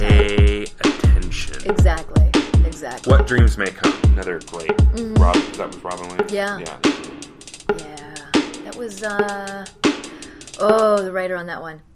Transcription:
0.10 kick, closed hi-hat
0.19 cross-stick
0.29 closed hi-hat
0.38 kick
0.47 closed hi-hat
0.66 closed hi-hat
0.85 cross-stick, snare, closed hi-hat
1.04 kick, closed hi-hat
1.22 closed hi-hat
1.41 closed hi-hat
1.47 closed hi-hat
1.54 closed hi-hat
1.60 closed hi-hat
1.69 cross-stick
1.79 kick, closed hi-hat
1.97 closed hi-hat
2.16 kick, closed hi-hat
2.35 cross-stick, snare, closed hi-hat
2.54 kick, closed hi-hat
2.72 closed hi-hat
2.91 closed hi-hat
2.97 closed hi-hat
3.04 closed hi-hat
3.10 kick, closed hi-hat
3.19 cross-stick
3.29 closed hi-hat
3.38 kick
3.47 closed hi-hat
3.66 closed hi-hat
3.85 cross-stick, snare, closed hi-hat
4.04 kick, closed hi-hat
4.22 closed hi-hat
4.41 closed hi-hat
4.47 closed hi-hat
4.54 closed hi-hat
4.60 closed hi-hat
4.69 cross-stick
4.79 kick, closed hi-hat
4.97 closed hi-hat
5.16 kick, open hi-hat
5.35 cross-stick, snare, closed hi-hat
5.54 closed hi-hat
5.72 closed hi-hat
5.91 closed hi-hat
5.97 closed hi-hat
6.04 closed hi-hat
6.10 closed hi-hat
6.19 cross-stick
6.29 closed hi-hat
6.47 closed hi-hat
6.66 closed hi-hat
6.85 cross-stick, snare, closed hi-hat
7.04 closed hi-hat
7.22 closed hi-hat
7.41 closed hi-hat
7.47 closed hi-hat
7.54 closed hi-hat
7.60 closed hi-hat
7.69 cross-stick
7.79 closed hi-hat
7.97 closed hi-hat
8.16 closed hi-hat
8.35 cross-stick, snare, closed hi-hat
8.54 closed hi-hat
8.72 closed hi-hat
8.91 closed hi-hat
8.97 closed hi-hat
9.04 closed hi-hat
9.10 closed hi-hat
9.19 cross-stick
9.29 closed hi-hat
9.47 closed hi-hat
9.66 closed hi-hat
9.85 cross-stick, snare, closed hi-hat
10.04 closed hi-hat
10.22 closed hi-hat
10.41 closed hi-hat
10.47 closed hi-hat
10.54 closed hi-hat
10.60 closed hi-hat
10.69 cross-stick
10.79 closed hi-hat
10.97 closed hi-hat

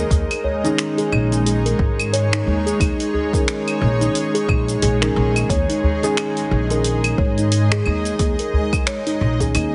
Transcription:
Already playing: G#3 D#4 A#4 D#5
0.11 D#2 G#4 C#5, kick, open hi-hat, shaker
0.31 open hi-hat, claves, shaker
0.44 C#5, udu
0.63 D#3 C#4 D#4 G#4, open hi-hat, shaker
0.78 finger snap, open hi-hat, shaker
0.98 G#4, open hi-hat, shaker
1.12 A#1 D#4, claves
1.30 D#3 C#4 G#4, open hi-hat, shaker
1.46 G#4, open hi-hat, shaker
1.66 A#4, open hi-hat, shaker
1.79 G#2, kick
2.00 open hi-hat, claves, shaker
2.13 C#5, open hi-hat, shaker
2.33 D#4, finger snap, open hi-hat, shaker
2.47 D#2
2.66 G#4, open hi-hat, shaker
2.80 D#2 D#4, kick, open hi-hat, claves, shaker
3.00 open hi-hat, shaker
3.14 G#4, udu
3.33 D#3 C#4 G#4 A#4, kick, open hi-hat, shaker
3.48 finger snap, open hi-hat, shaker
3.68 open hi-hat, claves, shaker
3.81 A#1 C#5
4.00 D#3 C#4 D#4 G#4, open hi-hat, shaker
4.15 open hi-hat, shaker
4.34 G#4, open hi-hat, shaker
4.48 A#1 D#4, kick, claves
4.68 open hi-hat, shaker
4.82 A#1 G#4, open hi-hat, shaker
5.00 D#3 C#4 A#4, finger snap, open hi-hat, shaker
5.04 G#4
5.16 A#1
5.36 open hi-hat, claves, shaker
5.50 D#2 C#5 D#5, kick, open hi-hat, shaker
5.70 D#4, open hi-hat, shaker
5.83 udu
6.02 D#3 C#4 G#4, open hi-hat, shaker
6.17 D#4, finger snap, open hi-hat, claves, shaker
6.37 open hi-hat, shaker
6.51 A#1 G#4
6.68 D#3 C#4 G#4 A#4, open hi-hat, shaker
6.84 open hi-hat, shaker
7.04 open hi-hat, claves, shaker
7.18 G#2 C#5, kick
7.38 D#4, open hi-hat, shaker
7.52 open hi-hat, shaker
7.72 G#4, finger snap, open hi-hat
7.86 D#2 D#4, claves
8.05 open hi-hat, shaker
8.19 D#2 G#4, kick, open hi-hat, shaker
8.39 A#4, open hi-hat, shaker
8.53 udu
8.73 kick, open hi-hat, claves, shaker
8.87 C#5, finger snap, open hi-hat, shaker
9.07 D#4, open hi-hat, shaker
9.21 A#1
9.40 D#3 C#4 G#4, kick, open hi-hat, shaker
9.55 D#2 D#4, open hi-hat, claves, shaker

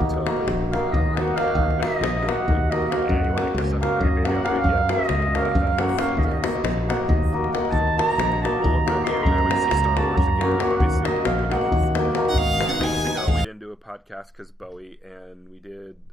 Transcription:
0.00 D#2, davul low
0.14 davul high
0.26 A#3 D#4 F#4 A#4, davul high
0.37 davul high
0.47 A#1, davul high
0.72 A#3 D#4 F#4 A#4 F5, davul high
0.92 D#2 D#5, davul low
1.16 A#3 D#4 F#4 A#4 F#5, davul high
1.28 davul high
1.36 A#3 D#4 F#4 A#4 F5, davul high
1.48 davul high
1.55 D#2, davul low
1.71 davul high
1.80 A#3 D#4 F#4 A#4 D#5, davul high
1.92 davul high
2.01 A#1, davul high
2.26 A#3 D#4 F#4 A#4 F#5, davul high
2.48 D#2, davul low
2.70 A#3 D#4 F#4 A#4 D#5, davul high
2.82 davul high
2.90 A#3 D#4 F#4 A#4 F5, davul high
3.02 davul high
3.09 F#2 F#5, davul low
3.25 davul high
3.35 A#3 C#4 F#4 A#4, davul high
3.48 davul high
3.55 C#2, davul high
3.80 A#3 C#4 F#4 A#4 F5, davul high
4.01 F#2 D#5, davul low
4.24 A#3 C#4 F#4 A#4 F#5, davul high
4.35 davul high
4.44 A#3 C#4 F#4 A#4 F5, davul high
4.49 F#5
4.56 F5, davul high
4.64 F#2, davul low
4.78 davul high
4.88 A#3 C#4 F#4 A#4 D#5, davul high
4.99 davul high
5.09 C#2, davul high
5.22 davul high
5.34 A#3 C#4 F#4 A#4 F5, davul high
5.45 davul high
5.55 F#2, davul low
5.67 davul high
5.78 A#3 C#4 F#4 A#4 F#5, davul high
5.89 davul high
5.98 A#3 C#4 F#4 A#4 F5, davul high
6.09 davul high
6.17 D#2 D#5, davul low
6.24 F5
6.32 D#5, davul high
6.42 A#3 D#4 F#4 A#4, davul high
6.56 davul high
6.64 A#1, davul high
6.88 A#3 D#4 F#4 A#4 F#5, davul high
7.08 D#2 D#5, davul low
7.33 A#3 D#4 F#4 A#4
7.44 davul high
7.52 A#3 D#4 F#4 A#4 F#5, davul high
7.65 davul high
7.71 D#2 A5, davul low
7.87 davul high
7.97 A#3 D#4 F#4 A#4 A#5, davul high
8.09 davul high
8.18 A#1, davul high
8.42 A#3 D#4 F#4 A#4 A5, davul high
8.61 D#2 A#5, davul low
8.86 A#3 D#4 F#4 A#4, davul high
8.97 davul high
9.04 A#3 D#4 F#4 A#4 C6, davul high
9.17 davul high
9.23 F#2 A#5, davul low
9.38 davul high
9.51 A#3 C#4 F#4 A#4, davul high
9.62 davul high
9.71 C#2, davul high
9.96 A#3 C#4 F#4 A#4 A5, davul high
10.16 F#2 A#5, davul low
10.41 A#3 C#4 F#4 A#4, davul high
10.52 davul high
10.60 A#3 C#4 F#4 A#4 F#5, davul high
10.71 davul high
10.78 D#2 F#5, davul low
10.94 davul high
11.04 A#3 D#4 F#4 A#4 D#5, davul high
11.16 davul high
11.25 A#1 F5, davul high
11.39 davul high
11.51 A#3 D#4 F#4 A#4 F#5, davul high
11.61 davul high
11.72 D#2, davul low
11.83 davul high
11.95 A#3 D#4 F#4 A#4, davul high
12.05 davul high
12.15 A#3 D#4 F#4 A#4, davul high
12.25 D#4 F#5, davul high
12.34 G#1 B3 F5, davul low
12.60 B3 D#4 G#4 B4, davul high
12.69 D#4 F#5, davul high
12.80 D#2 D#4 G#5, davul high
13.07 B3 D#4 G#4 B4, davul high
13.15 D#4 F#5
13.28 G#1 B3 F5, davul low
13.39 davul high

